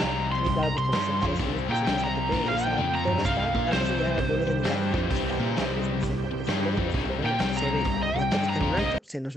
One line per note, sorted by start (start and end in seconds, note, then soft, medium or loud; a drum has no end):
0.00 0.44 C2 medium
0.00 0.46 C3 medium
0.00 2.30 G3 medium
0.00 0.47 G3 medium
0.00 2.30 C4 medium
0.00 0.47 C4 medium
0.00 2.30 E4 medium
0.00 0.31 A#5 medium
0.00 snare loud
0.32 0.62 C6 medium
0.46 0.74 C2 medium
0.46 0.71 C3 medium
0.46 0.71 G3 medium
0.46 kick medium
0.46 open hi-hat medium
0.63 0.78 A#5 medium
0.77 0.93 C2 medium
0.77 0.90 C3 medium
0.77 0.91 G3 medium
0.77 1.23 C6 medium
0.92 1.21 G2 medium
0.92 1.22 G3 medium
0.92 1.22 D4 medium
0.92 1.22 G4 medium
0.92 snare loud
0.92 open hi-hat medium
1.22 1.39 F2 medium
1.22 1.38 F3 medium
1.22 1.39 C4 medium
1.22 1.39 F4 medium
1.22 kick loud
1.38 1.67 C2 medium
1.38 1.68 C3 medium
1.38 1.68 G3 loud
1.38 1.69 C4 loud
1.38 kick loud
1.38 open hi-hat medium
1.69 1.85 A#2 medium
1.69 1.85 A#3 medium
1.69 1.86 F4 medium
1.69 1.86 A#4 medium
1.69 2.01 G5 medium
1.86 2.30 C2 medium
1.86 2.32 C3 medium
1.86 2.32 G3 medium
1.86 2.32 C4 medium
1.86 snare loud
1.86 open hi-hat medium
2.04 2.48 A#5 medium
2.31 2.75 A#1 medium
2.31 2.77 A#2 medium
2.31 2.78 F3 medium
2.31 2.76 F3 loud
2.31 2.77 A#3 medium
2.31 2.78 A#3 loud
2.31 2.77 F4 medium
2.31 2.77 A#4 medium
2.31 kick loud
2.31 open hi-hat soft
2.48 2.64 F5 medium
2.64 2.94 G5 medium
2.78 3.22 F2 medium
2.78 3.24 F3 medium
2.78 3.25 F3 medium
2.78 3.24 C4 medium
2.78 3.24 F4 medium
2.78 3.25 F4 medium
2.78 3.25 C5 medium
2.78 high tom medium
2.95 3.24 A#5 medium
3.07 mid tom medium
3.18 snare medium
3.25 3.53 C2 medium
3.25 3.54 C3 medium
3.25 6.90 E3 medium
3.25 6.90 G3 medium
3.25 3.54 G3 medium
3.25 6.90 C4 medium
3.25 3.54 C4 loud
3.25 6.90 G4 medium
3.25 3.70 F5 medium
3.25 kick loud
3.25 open hi-hat soft
3.54 3.70 A#2 medium
3.54 3.71 A#3 medium
3.54 3.71 F4 medium
3.54 3.71 A#4 medium
3.54 kick loud
3.72 4.15 C2 medium
3.72 4.17 C3 medium
3.72 4.17 G3 medium
3.72 4.18 C4 loud
3.72 5.06 C5 medium
3.72 snare loud
3.72 open hi-hat soft
4.18 4.45 C2 medium
4.18 4.42 C3 medium
4.18 4.42 G3 medium
4.18 kick medium
4.18 open hi-hat medium
4.47 4.63 C2 medium
4.47 4.60 C3 medium
4.47 4.61 G3 medium
4.64 4.92 G2 medium
4.64 4.92 G3 medium
4.64 4.92 D4 medium
4.64 4.93 G4 medium
4.64 snare loud
4.64 open hi-hat medium
4.93 5.09 F2 medium
4.93 5.09 F3 medium
4.93 5.09 C4 medium
4.93 5.09 F4 medium
4.93 kick loud
5.10 5.37 C2 medium
5.10 5.39 C3 medium
5.10 5.39 G3 loud
5.10 5.39 C4 loud
5.10 kick loud
5.10 open hi-hat medium
5.40 5.55 A#2 medium
5.40 5.55 A#3 medium
5.40 5.56 F4 medium
5.40 5.56 A#4 loud
5.56 6.00 C2 medium
5.56 6.02 C3 medium
5.56 6.02 G3 medium
5.56 6.02 C4 medium
5.56 snare loud
5.56 open hi-hat medium
6.03 6.30 C2 medium
6.03 6.26 C3 medium
6.03 6.26 G3 medium
6.03 kick medium
6.03 open hi-hat medium
6.31 6.47 C2 medium
6.31 6.44 C3 medium
6.31 6.44 G3 medium
6.47 6.75 G2 medium
6.47 6.76 G3 medium
6.47 6.76 D4 medium
6.47 6.77 G4 medium
6.47 snare loud
6.47 open hi-hat soft
6.77 6.93 F2 medium
6.77 6.93 F3 medium
6.77 6.93 C4 medium
6.77 6.94 F4 medium
6.77 kick loud
6.93 7.21 C2 medium
6.93 7.22 C3 medium
6.93 7.22 G3 loud
6.93 7.10 G#3 medium
6.93 7.22 C4 loud
6.93 7.10 C#4 medium
6.93 7.10 F4 medium
6.93 7.10 G#4 medium
6.93 kick loud
6.93 open hi-hat soft
7.09 8.98 G3 medium
7.09 8.98 C4 medium
7.09 8.98 E4 medium
7.09 8.98 G4 medium
7.23 7.39 A#2 medium
7.23 7.39 A#3 medium
7.23 7.39 F4 loud
7.23 7.40 A#4 medium
7.23 7.55 G5 loud
7.39 7.83 C2 medium
7.39 7.85 C3 medium
7.39 7.85 G3 loud
7.39 7.85 C4 loud
7.39 snare loud
7.39 open hi-hat soft
7.57 8.01 A#5 medium
7.84 8.13 C2 medium
7.84 8.10 C3 medium
7.84 8.10 G3 medium
7.84 kick medium
7.84 open hi-hat medium
8.03 8.18 D#5 medium
8.14 8.30 C2 medium
8.14 8.29 C3 medium
8.14 8.29 G3 medium
8.18 8.47 G5 medium
8.31 8.59 G2 medium
8.31 8.60 G3 medium
8.31 8.61 D4 medium
8.31 8.61 G4 medium
8.31 snare loud
8.31 open hi-hat soft
8.50 8.78 A#5 loud
8.61 8.76 F2 medium
8.61 8.78 F3 medium
8.61 8.78 C4 medium
8.61 8.78 F4 loud
8.61 kick medium
8.77 8.98 C2 medium
8.77 8.98 C3 medium
8.77 8.98 G3 medium
8.77 8.98 C4 medium
8.77 8.98 D#5 loud
8.77 kick loud
8.77 open hi-hat medium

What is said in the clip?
y claro, pues con los frontales ahí nos pusimos a tope. Esa torre está antes de llegar al pueblo de Nidáguila, que está pues no sé cuántos kilómetros, pero bueno, se ve, claro, la torre está en un alto, se nos